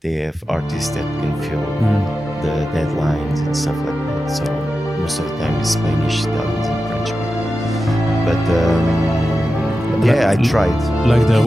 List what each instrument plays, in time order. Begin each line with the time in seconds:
0.48 grand piano D2, cello section D3, viola section A3 D4, violin section F4 D5
0.71 grand piano A2
0.94 grand piano D4, viola section F4
1.18 grand piano F4
1.39 viola section G3, grand piano A4, violin section A4 C5
1.62 grand piano D5
1.83 viola section A3, grand piano F5
2.06 grand piano D5
2.25 viola section A3 F4, violin section A4, grand piano A4
2.47 grand piano F4
2.65 grand piano D4, violin section F4
2.85 grand piano A2
3.05 grand piano D2, viola section A#3 D4, violin section G4 A#4
3.27 grand piano D3
3.46 viola section C4, grand piano D4
3.67 grand piano G4
3.87 viola section D4, grand piano A#4
4.08 grand piano D5
4.27 grand piano G5
4.46 grand piano D5
4.66 viola section A#3 G4, violin section A#4 D5, grand piano A#4
4.85 grand piano G4
5.05 grand piano D4, violin section F4
5.26 grand piano D3
5.44 grand piano A1, cello section A2, viola section A3 F4
5.63 grand piano A2
5.84 grand piano D4, viola section F4
6.04 grand piano F4
6.24 viola section A3, grand piano A4, violin section D5
6.44 grand piano D5
6.64 grand piano F5
6.85 grand piano D5
7.05 viola section C4 E4, grand piano A4, violin section F5
7.24 grand piano F4
7.45 viola section D4, grand piano D4
7.65 grand piano A2
7.84 grand piano A1, viola section C#4 E4, violin section G4 E5
8.07 grand piano E2
8.26 grand piano C#4, viola section F4
8.46 grand piano E4
8.65 viola section E4, grand piano G4, violin section A4
8.87 grand piano C#5
9.08 grand piano E5
9.31 grand piano C#5
9.52 viola section C#4 E4, grand piano G4, violin section A4 C#5
9.78 grand piano E4
10.02 grand piano C#4
10.27 grand piano E2
10.48 grand piano D2, cello section D2, double bass section D2, viola section F3 F4, french horn section A3 F4, bassoon A3, clarinet D4, violin section F4 D5, cor anglais A4
10.71 grand piano A2
10.90 viola section A3 D4, grand piano D4, violin section A4 C5 F5
11.13 grand piano F4, violin section D5
11.32 double bass section D2, cello section D2, viola section F3 F4, violin section F4 D5 F5, grand piano A4